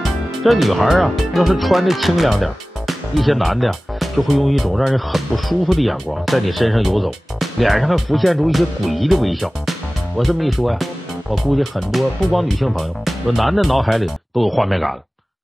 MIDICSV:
0, 0, Header, 1, 8, 480
1, 0, Start_track
1, 0, Tempo, 566038
1, 46, Time_signature, 4, 2, 24, 8
1, 12010, End_track
2, 0, Start_track
2, 0, Title_t, "Resonator guitar played with a steel bar"
2, 0, Program_c, 0, 25
2, 56, Note_on_c, 0, 67, 103
2, 428, Note_off_c, 0, 67, 0
2, 432, Note_on_c, 0, 69, 100
2, 772, Note_on_c, 0, 65, 86
2, 782, Note_off_c, 0, 69, 0
2, 1011, Note_on_c, 0, 69, 103
2, 1016, Note_off_c, 0, 65, 0
2, 1053, Note_off_c, 0, 69, 0
2, 1149, Note_on_c, 0, 68, 91
2, 1391, Note_on_c, 0, 72, 91
2, 1392, Note_off_c, 0, 68, 0
2, 1494, Note_off_c, 0, 72, 0
2, 1494, Note_on_c, 0, 69, 87
2, 1624, Note_off_c, 0, 69, 0
2, 1628, Note_on_c, 0, 67, 83
2, 1970, Note_off_c, 0, 67, 0
2, 12010, End_track
3, 0, Start_track
3, 0, Title_t, "Tine electric piano"
3, 0, Program_c, 1, 4
3, 0, Note_on_c, 1, 57, 71
3, 0, Note_on_c, 1, 60, 62
3, 0, Note_on_c, 1, 64, 60
3, 0, Note_on_c, 1, 65, 76
3, 743, Note_off_c, 1, 57, 0
3, 744, Note_off_c, 1, 60, 0
3, 747, Note_off_c, 1, 64, 0
3, 749, Note_off_c, 1, 65, 0
3, 763, Note_on_c, 1, 56, 67
3, 766, Note_on_c, 1, 60, 61
3, 772, Note_on_c, 1, 63, 65
3, 775, Note_on_c, 1, 67, 75
3, 1940, Note_off_c, 1, 56, 0
3, 1942, Note_off_c, 1, 60, 0
3, 1945, Note_off_c, 1, 63, 0
3, 1946, Note_off_c, 1, 67, 0
3, 12010, End_track
4, 0, Start_track
4, 0, Title_t, "Clean electric guitar"
4, 0, Program_c, 2, 27
4, 284, Note_on_c, 2, 60, 73
4, 383, Note_off_c, 2, 60, 0
4, 419, Note_on_c, 2, 62, 88
4, 497, Note_off_c, 2, 62, 0
4, 656, Note_on_c, 2, 64, 75
4, 735, Note_off_c, 2, 64, 0
4, 762, Note_on_c, 2, 62, 77
4, 862, Note_off_c, 2, 62, 0
4, 1245, Note_on_c, 2, 60, 81
4, 1344, Note_off_c, 2, 60, 0
4, 1379, Note_on_c, 2, 60, 85
4, 1457, Note_off_c, 2, 60, 0
4, 1726, Note_on_c, 2, 57, 74
4, 1824, Note_off_c, 2, 57, 0
4, 1860, Note_on_c, 2, 56, 75
4, 1937, Note_off_c, 2, 56, 0
4, 12010, End_track
5, 0, Start_track
5, 0, Title_t, "String section"
5, 0, Program_c, 3, 48
5, 0, Note_on_c, 3, 48, 76
5, 0, Note_on_c, 3, 50, 75
5, 0, Note_on_c, 3, 53, 87
5, 0, Note_on_c, 3, 76, 74
5, 738, Note_off_c, 3, 48, 0
5, 754, Note_off_c, 3, 53, 0
5, 755, Note_off_c, 3, 50, 0
5, 755, Note_off_c, 3, 76, 0
5, 762, Note_on_c, 3, 56, 85
5, 763, Note_on_c, 3, 63, 73
5, 764, Note_on_c, 3, 53, 79
5, 764, Note_on_c, 3, 67, 74
5, 1952, Note_off_c, 3, 56, 0
5, 1953, Note_off_c, 3, 53, 0
5, 1953, Note_off_c, 3, 63, 0
5, 1953, Note_off_c, 3, 67, 0
5, 12010, End_track
6, 0, Start_track
6, 0, Title_t, "Analog synth bass"
6, 0, Program_c, 4, 38
6, 45, Note_on_c, 4, 38, 103
6, 221, Note_off_c, 4, 38, 0
6, 419, Note_on_c, 4, 38, 100
6, 497, Note_off_c, 4, 38, 0
6, 658, Note_on_c, 4, 38, 104
6, 736, Note_off_c, 4, 38, 0
6, 764, Note_on_c, 4, 41, 102
6, 941, Note_off_c, 4, 41, 0
6, 1004, Note_on_c, 4, 53, 51
6, 1059, Note_off_c, 4, 53, 0
6, 1133, Note_on_c, 4, 53, 104
6, 1213, Note_off_c, 4, 53, 0
6, 1372, Note_on_c, 4, 41, 87
6, 1453, Note_off_c, 4, 41, 0
6, 1482, Note_on_c, 4, 53, 103
6, 1582, Note_off_c, 4, 53, 0
6, 1723, Note_on_c, 4, 41, 92
6, 1823, Note_off_c, 4, 41, 0
6, 1859, Note_on_c, 4, 31, 94
6, 1937, Note_off_c, 4, 31, 0
6, 1964, Note_on_c, 4, 33, 102
6, 2141, Note_off_c, 4, 33, 0
6, 2337, Note_on_c, 4, 33, 95
6, 2416, Note_off_c, 4, 33, 0
6, 2578, Note_on_c, 4, 33, 99
6, 2656, Note_off_c, 4, 33, 0
6, 2686, Note_on_c, 4, 45, 103
6, 2862, Note_off_c, 4, 45, 0
6, 2927, Note_on_c, 4, 45, 48
6, 2980, Note_off_c, 4, 45, 0
6, 3058, Note_on_c, 4, 45, 92
6, 3136, Note_off_c, 4, 45, 0
6, 3298, Note_on_c, 4, 33, 91
6, 3376, Note_off_c, 4, 33, 0
6, 3404, Note_on_c, 4, 36, 89
6, 3581, Note_off_c, 4, 36, 0
6, 3646, Note_on_c, 4, 38, 87
6, 3822, Note_off_c, 4, 38, 0
6, 3887, Note_on_c, 4, 38, 102
6, 4063, Note_off_c, 4, 38, 0
6, 4265, Note_on_c, 4, 38, 88
6, 4341, Note_off_c, 4, 38, 0
6, 4502, Note_on_c, 4, 38, 97
6, 4579, Note_off_c, 4, 38, 0
6, 4606, Note_on_c, 4, 41, 95
6, 4782, Note_off_c, 4, 41, 0
6, 4849, Note_on_c, 4, 53, 48
6, 4902, Note_off_c, 4, 53, 0
6, 4984, Note_on_c, 4, 53, 100
6, 5060, Note_off_c, 4, 53, 0
6, 5226, Note_on_c, 4, 41, 86
6, 5301, Note_off_c, 4, 41, 0
6, 5328, Note_on_c, 4, 53, 98
6, 5426, Note_off_c, 4, 53, 0
6, 5569, Note_on_c, 4, 41, 87
6, 5667, Note_off_c, 4, 41, 0
6, 5707, Note_on_c, 4, 31, 91
6, 5782, Note_off_c, 4, 31, 0
6, 5807, Note_on_c, 4, 33, 105
6, 5983, Note_off_c, 4, 33, 0
6, 6185, Note_on_c, 4, 33, 93
6, 6261, Note_off_c, 4, 33, 0
6, 6424, Note_on_c, 4, 33, 98
6, 6500, Note_off_c, 4, 33, 0
6, 6526, Note_on_c, 4, 45, 106
6, 6702, Note_off_c, 4, 45, 0
6, 6768, Note_on_c, 4, 45, 47
6, 6821, Note_off_c, 4, 45, 0
6, 6903, Note_on_c, 4, 45, 93
6, 6979, Note_off_c, 4, 45, 0
6, 7144, Note_on_c, 4, 33, 83
6, 7220, Note_off_c, 4, 33, 0
6, 7250, Note_on_c, 4, 36, 88
6, 7425, Note_off_c, 4, 36, 0
6, 7489, Note_on_c, 4, 38, 88
6, 7664, Note_off_c, 4, 38, 0
6, 7728, Note_on_c, 4, 38, 98
6, 7903, Note_off_c, 4, 38, 0
6, 8101, Note_on_c, 4, 38, 89
6, 8178, Note_off_c, 4, 38, 0
6, 8337, Note_on_c, 4, 38, 91
6, 8416, Note_off_c, 4, 38, 0
6, 8448, Note_on_c, 4, 41, 92
6, 8623, Note_off_c, 4, 41, 0
6, 8687, Note_on_c, 4, 53, 47
6, 8741, Note_off_c, 4, 53, 0
6, 8817, Note_on_c, 4, 53, 94
6, 8896, Note_off_c, 4, 53, 0
6, 9059, Note_on_c, 4, 41, 89
6, 9137, Note_off_c, 4, 41, 0
6, 9164, Note_on_c, 4, 53, 94
6, 9263, Note_off_c, 4, 53, 0
6, 9402, Note_on_c, 4, 41, 87
6, 9502, Note_off_c, 4, 41, 0
6, 9538, Note_on_c, 4, 31, 90
6, 9616, Note_off_c, 4, 31, 0
6, 9645, Note_on_c, 4, 33, 106
6, 9821, Note_off_c, 4, 33, 0
6, 10019, Note_on_c, 4, 33, 90
6, 10097, Note_off_c, 4, 33, 0
6, 10259, Note_on_c, 4, 33, 93
6, 10337, Note_off_c, 4, 33, 0
6, 10367, Note_on_c, 4, 45, 101
6, 10542, Note_off_c, 4, 45, 0
6, 10606, Note_on_c, 4, 45, 48
6, 10659, Note_off_c, 4, 45, 0
6, 10738, Note_on_c, 4, 45, 90
6, 10816, Note_off_c, 4, 45, 0
6, 10979, Note_on_c, 4, 33, 87
6, 11057, Note_off_c, 4, 33, 0
6, 11087, Note_on_c, 4, 36, 90
6, 11263, Note_off_c, 4, 36, 0
6, 11328, Note_on_c, 4, 38, 88
6, 11503, Note_off_c, 4, 38, 0
6, 11566, Note_on_c, 4, 38, 98
6, 11742, Note_off_c, 4, 38, 0
6, 11940, Note_on_c, 4, 38, 91
6, 12010, Note_off_c, 4, 38, 0
6, 12010, End_track
7, 0, Start_track
7, 0, Title_t, "Muted clean electric guitar strokes"
7, 177, Note_on_c, 9, 29, 50
7, 262, Note_off_c, 9, 29, 0
7, 524, Note_on_c, 9, 29, 44
7, 609, Note_off_c, 9, 29, 0
7, 1003, Note_on_c, 9, 29, 46
7, 1088, Note_off_c, 9, 29, 0
7, 1486, Note_on_c, 9, 29, 50
7, 1571, Note_off_c, 9, 29, 0
7, 12010, End_track
8, 0, Start_track
8, 0, Title_t, "Drums"
8, 45, Note_on_c, 9, 36, 103
8, 45, Note_on_c, 9, 42, 97
8, 129, Note_off_c, 9, 42, 0
8, 130, Note_off_c, 9, 36, 0
8, 286, Note_on_c, 9, 42, 81
8, 371, Note_off_c, 9, 42, 0
8, 523, Note_on_c, 9, 42, 84
8, 527, Note_on_c, 9, 38, 107
8, 533, Note_on_c, 9, 39, 84
8, 608, Note_off_c, 9, 42, 0
8, 612, Note_off_c, 9, 38, 0
8, 618, Note_off_c, 9, 39, 0
8, 765, Note_on_c, 9, 36, 93
8, 767, Note_on_c, 9, 42, 68
8, 850, Note_off_c, 9, 36, 0
8, 852, Note_off_c, 9, 42, 0
8, 1005, Note_on_c, 9, 36, 111
8, 1006, Note_on_c, 9, 42, 81
8, 1090, Note_off_c, 9, 36, 0
8, 1091, Note_off_c, 9, 42, 0
8, 1241, Note_on_c, 9, 42, 73
8, 1242, Note_on_c, 9, 36, 104
8, 1326, Note_off_c, 9, 42, 0
8, 1327, Note_off_c, 9, 36, 0
8, 1486, Note_on_c, 9, 39, 59
8, 1571, Note_off_c, 9, 39, 0
8, 1622, Note_on_c, 9, 39, 64
8, 1706, Note_off_c, 9, 39, 0
8, 1726, Note_on_c, 9, 39, 95
8, 1811, Note_off_c, 9, 39, 0
8, 1860, Note_on_c, 9, 39, 99
8, 1945, Note_off_c, 9, 39, 0
8, 1965, Note_on_c, 9, 36, 97
8, 1965, Note_on_c, 9, 42, 90
8, 2050, Note_off_c, 9, 36, 0
8, 2050, Note_off_c, 9, 42, 0
8, 2206, Note_on_c, 9, 42, 74
8, 2291, Note_off_c, 9, 42, 0
8, 2341, Note_on_c, 9, 42, 46
8, 2426, Note_off_c, 9, 42, 0
8, 2444, Note_on_c, 9, 42, 82
8, 2449, Note_on_c, 9, 38, 96
8, 2454, Note_on_c, 9, 39, 79
8, 2529, Note_off_c, 9, 42, 0
8, 2534, Note_off_c, 9, 38, 0
8, 2539, Note_off_c, 9, 39, 0
8, 2686, Note_on_c, 9, 36, 85
8, 2687, Note_on_c, 9, 42, 62
8, 2771, Note_off_c, 9, 36, 0
8, 2772, Note_off_c, 9, 42, 0
8, 2926, Note_on_c, 9, 42, 70
8, 2927, Note_on_c, 9, 36, 93
8, 3010, Note_off_c, 9, 42, 0
8, 3012, Note_off_c, 9, 36, 0
8, 3163, Note_on_c, 9, 42, 67
8, 3248, Note_off_c, 9, 42, 0
8, 3405, Note_on_c, 9, 38, 110
8, 3406, Note_on_c, 9, 42, 80
8, 3411, Note_on_c, 9, 39, 92
8, 3490, Note_off_c, 9, 38, 0
8, 3491, Note_off_c, 9, 42, 0
8, 3496, Note_off_c, 9, 39, 0
8, 3646, Note_on_c, 9, 42, 76
8, 3731, Note_off_c, 9, 42, 0
8, 3886, Note_on_c, 9, 42, 92
8, 3887, Note_on_c, 9, 36, 93
8, 3971, Note_off_c, 9, 42, 0
8, 3972, Note_off_c, 9, 36, 0
8, 4126, Note_on_c, 9, 42, 70
8, 4211, Note_off_c, 9, 42, 0
8, 4362, Note_on_c, 9, 42, 76
8, 4367, Note_on_c, 9, 38, 100
8, 4373, Note_on_c, 9, 39, 79
8, 4447, Note_off_c, 9, 42, 0
8, 4452, Note_off_c, 9, 38, 0
8, 4457, Note_off_c, 9, 39, 0
8, 4607, Note_on_c, 9, 36, 85
8, 4608, Note_on_c, 9, 42, 65
8, 4692, Note_off_c, 9, 36, 0
8, 4693, Note_off_c, 9, 42, 0
8, 4849, Note_on_c, 9, 36, 102
8, 4849, Note_on_c, 9, 42, 74
8, 4933, Note_off_c, 9, 36, 0
8, 4934, Note_off_c, 9, 42, 0
8, 5085, Note_on_c, 9, 42, 72
8, 5170, Note_off_c, 9, 42, 0
8, 5327, Note_on_c, 9, 38, 120
8, 5328, Note_on_c, 9, 42, 78
8, 5332, Note_on_c, 9, 39, 94
8, 5412, Note_off_c, 9, 38, 0
8, 5413, Note_off_c, 9, 42, 0
8, 5417, Note_off_c, 9, 39, 0
8, 5567, Note_on_c, 9, 42, 77
8, 5651, Note_off_c, 9, 42, 0
8, 5806, Note_on_c, 9, 42, 93
8, 5807, Note_on_c, 9, 36, 93
8, 5891, Note_off_c, 9, 36, 0
8, 5891, Note_off_c, 9, 42, 0
8, 6046, Note_on_c, 9, 42, 72
8, 6130, Note_off_c, 9, 42, 0
8, 6181, Note_on_c, 9, 42, 49
8, 6266, Note_off_c, 9, 42, 0
8, 6283, Note_on_c, 9, 42, 77
8, 6287, Note_on_c, 9, 38, 98
8, 6293, Note_on_c, 9, 39, 81
8, 6368, Note_off_c, 9, 42, 0
8, 6372, Note_off_c, 9, 38, 0
8, 6378, Note_off_c, 9, 39, 0
8, 6526, Note_on_c, 9, 36, 88
8, 6528, Note_on_c, 9, 42, 64
8, 6611, Note_off_c, 9, 36, 0
8, 6613, Note_off_c, 9, 42, 0
8, 6768, Note_on_c, 9, 36, 98
8, 6768, Note_on_c, 9, 42, 73
8, 6852, Note_off_c, 9, 36, 0
8, 6853, Note_off_c, 9, 42, 0
8, 7004, Note_on_c, 9, 42, 68
8, 7089, Note_off_c, 9, 42, 0
8, 7247, Note_on_c, 9, 38, 115
8, 7248, Note_on_c, 9, 42, 79
8, 7252, Note_on_c, 9, 39, 92
8, 7331, Note_off_c, 9, 38, 0
8, 7332, Note_off_c, 9, 42, 0
8, 7337, Note_off_c, 9, 39, 0
8, 7487, Note_on_c, 9, 42, 77
8, 7572, Note_off_c, 9, 42, 0
8, 7727, Note_on_c, 9, 36, 95
8, 7727, Note_on_c, 9, 42, 91
8, 7811, Note_off_c, 9, 42, 0
8, 7812, Note_off_c, 9, 36, 0
8, 7968, Note_on_c, 9, 42, 69
8, 8053, Note_off_c, 9, 42, 0
8, 8102, Note_on_c, 9, 42, 49
8, 8187, Note_off_c, 9, 42, 0
8, 8204, Note_on_c, 9, 42, 80
8, 8209, Note_on_c, 9, 38, 100
8, 8214, Note_on_c, 9, 39, 78
8, 8289, Note_off_c, 9, 42, 0
8, 8294, Note_off_c, 9, 38, 0
8, 8299, Note_off_c, 9, 39, 0
8, 8447, Note_on_c, 9, 36, 85
8, 8451, Note_on_c, 9, 42, 63
8, 8532, Note_off_c, 9, 36, 0
8, 8536, Note_off_c, 9, 42, 0
8, 8688, Note_on_c, 9, 36, 98
8, 8689, Note_on_c, 9, 42, 76
8, 8773, Note_off_c, 9, 36, 0
8, 8774, Note_off_c, 9, 42, 0
8, 8924, Note_on_c, 9, 36, 91
8, 8925, Note_on_c, 9, 42, 72
8, 9009, Note_off_c, 9, 36, 0
8, 9009, Note_off_c, 9, 42, 0
8, 9168, Note_on_c, 9, 38, 111
8, 9168, Note_on_c, 9, 42, 75
8, 9173, Note_on_c, 9, 39, 93
8, 9252, Note_off_c, 9, 38, 0
8, 9253, Note_off_c, 9, 42, 0
8, 9258, Note_off_c, 9, 39, 0
8, 9407, Note_on_c, 9, 42, 77
8, 9491, Note_off_c, 9, 42, 0
8, 9646, Note_on_c, 9, 36, 90
8, 9646, Note_on_c, 9, 42, 93
8, 9730, Note_off_c, 9, 36, 0
8, 9731, Note_off_c, 9, 42, 0
8, 9887, Note_on_c, 9, 42, 72
8, 9972, Note_off_c, 9, 42, 0
8, 10022, Note_on_c, 9, 42, 47
8, 10107, Note_off_c, 9, 42, 0
8, 10123, Note_on_c, 9, 42, 76
8, 10128, Note_on_c, 9, 38, 104
8, 10133, Note_on_c, 9, 39, 84
8, 10208, Note_off_c, 9, 42, 0
8, 10213, Note_off_c, 9, 38, 0
8, 10218, Note_off_c, 9, 39, 0
8, 10365, Note_on_c, 9, 36, 90
8, 10367, Note_on_c, 9, 42, 65
8, 10450, Note_off_c, 9, 36, 0
8, 10451, Note_off_c, 9, 42, 0
8, 10606, Note_on_c, 9, 36, 102
8, 10606, Note_on_c, 9, 42, 73
8, 10691, Note_off_c, 9, 36, 0
8, 10691, Note_off_c, 9, 42, 0
8, 10841, Note_on_c, 9, 42, 68
8, 10926, Note_off_c, 9, 42, 0
8, 11084, Note_on_c, 9, 38, 113
8, 11085, Note_on_c, 9, 42, 81
8, 11090, Note_on_c, 9, 39, 96
8, 11169, Note_off_c, 9, 38, 0
8, 11170, Note_off_c, 9, 42, 0
8, 11174, Note_off_c, 9, 39, 0
8, 11325, Note_on_c, 9, 42, 75
8, 11410, Note_off_c, 9, 42, 0
8, 11564, Note_on_c, 9, 42, 93
8, 11565, Note_on_c, 9, 36, 98
8, 11648, Note_off_c, 9, 42, 0
8, 11650, Note_off_c, 9, 36, 0
8, 11804, Note_on_c, 9, 42, 73
8, 11889, Note_off_c, 9, 42, 0
8, 11942, Note_on_c, 9, 42, 47
8, 12010, Note_off_c, 9, 42, 0
8, 12010, End_track
0, 0, End_of_file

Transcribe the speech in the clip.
这女孩啊，要是穿的清凉点，一些男的呀，就会用一种让人很不舒服的眼光在你身上游走，脸上还浮现出一些诡异的微笑。我这么一说呀，我估计很多不光女性朋友，男的脑海里都有画面感了。